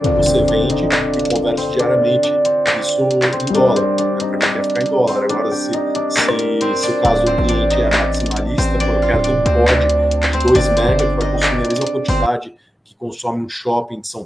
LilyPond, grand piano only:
\new Staff \with { instrumentName = "Grand piano" } { \time 4/4 \key d \phrygian \tempo 4 = 137 <d c' f' d''>1~ | <d c' f' d''>1 | <g g' bes' d''>1~ | <g g' bes' d''>1 |
r1 | r1 | r1 | }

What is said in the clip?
você vende e converte diariamente isso em dólar, né, para quem quer ficar em dólar. Agora, se, se, se o caso do cliente é maximalista, pô, eu quero ter um pod de 2 mega que vai consumir a mesma quantidade que consome um shopping de São